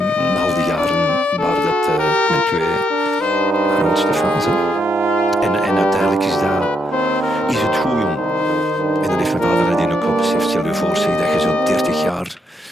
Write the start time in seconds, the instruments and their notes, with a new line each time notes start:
Already playing: trumpet D#5
0.16 trumpet C4
0.46 trumpet C4
0.77 trumpet D4 D5
1.08 trumpet C4
1.38 trumpet D4 A4
1.68 trumpet F#4
1.99 trumpet G4 A#4
2.29 trumpet F4
2.60 trumpet G4 A#4
2.90 trumpet D4
3.21 euphonium G2, trumpet D#4 C5
3.53 trumpet C5
3.84 trumpet A#4
4.13 euphonium D#2, trumpet G#4
4.44 euphonium F2, trumpet F4
4.75 euphonium G#2
5.06 trumpet F4
5.38 trumpet F4
5.67 euphonium G2, trumpet D4 G4
5.99 trumpet F4
6.29 euphonium D2, trumpet D4 G4
6.61 trumpet B4
6.91 euphonium D#2, trumpet C4 C5
7.23 trumpet A#4
7.53 euphonium D#2, trumpet G4 C5
7.85 trumpet G4
8.15 euphonium C2, trombone D#3, trumpet D#4 C5
8.46 euphonium F2
8.77 euphonium G2, trumpet D#4
9.08 euphonium C3, trumpet G#4
9.39 euphonium A#2, trombone F3, trumpet D4 A#4
9.71 euphonium G#2, trumpet D5
10.01 euphonium G2, trombone A#3, trumpet D4
10.33 euphonium F2
10.63 euphonium D#2, trombone G3, trumpet G4 D#5
10.95 trombone G#3
11.26 trombone A#3
11.57 trombone C4
11.89 trombone A#3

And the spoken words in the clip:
na al die jaren, waren dat eh, mijn twee grootste fans. En, en uiteindelijk is, dat, is het goed, jong. En dat heeft mijn vader nadien ook wel beseft. Stel je voor, dat je zo 30 jaar